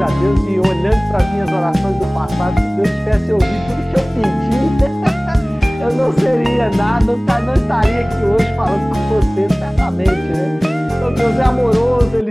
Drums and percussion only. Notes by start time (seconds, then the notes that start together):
0.07 open hi-hat, shaker
0.22 shaker
0.36 kick, open hi-hat
0.49 shaker
0.62 snare, open hi-hat, shaker
0.92 kick, open hi-hat, shaker
1.06 shaker
1.19 kick, open hi-hat, shaker
1.33 shaker
1.46 open hi-hat, shaker
1.60 shaker
1.73 snare, open hi-hat, shaker
1.88 shaker
2.01 open hi-hat, shaker
2.15 shaker
2.28 open hi-hat, shaker
2.43 shaker
2.57 kick, open hi-hat, shaker
2.70 shaker
2.85 snare, open hi-hat, shaker
3.00 shaker
3.12 kick, open hi-hat, shaker
3.27 shaker
3.40 kick, crash, shaker
3.54 shaker
3.68 open hi-hat, shaker
3.82 shaker
3.96 snare, open hi-hat, shaker
4.11 shaker
4.24 open hi-hat, shaker
4.38 shaker
4.51 open hi-hat, shaker
4.65 shaker
4.79 kick, open hi-hat, shaker
4.93 shaker
5.07 snare, open hi-hat, shaker
5.35 kick, open hi-hat, shaker
5.50 shaker
5.62 kick, open hi-hat, shaker
5.77 shaker
5.90 open hi-hat, shaker
6.04 shaker
6.18 snare, open hi-hat, shaker
6.32 shaker
6.45 open hi-hat, shaker
6.73 open hi-hat, shaker
6.87 shaker
7.01 kick, open hi-hat, shaker
7.16 shaker
7.28 snare, open hi-hat, shaker
7.56 kick, open hi-hat, shaker
7.83 kick, open hi-hat, shaker
7.97 shaker
8.10 open hi-hat, shaker
8.25 shaker
8.39 snare, open hi-hat, shaker
8.53 shaker
8.66 open hi-hat
8.80 shaker
8.93 open hi-hat, shaker
9.08 shaker
9.21 kick, open hi-hat, shaker
9.36 shaker
9.49 snare, open hi-hat, shaker
9.78 kick, open hi-hat, shaker
9.91 shaker
10.05 kick, open hi-hat, shaker
10.20 shaker
10.34 open hi-hat, shaker
10.62 snare, open hi-hat, shaker
10.76 shaker
10.89 open hi-hat, shaker
11.04 shaker
11.17 open hi-hat, shaker
11.31 shaker
11.45 kick, open hi-hat, shaker
11.59 shaker
11.72 snare, open hi-hat, shaker
11.99 kick, open hi-hat, shaker
12.15 shaker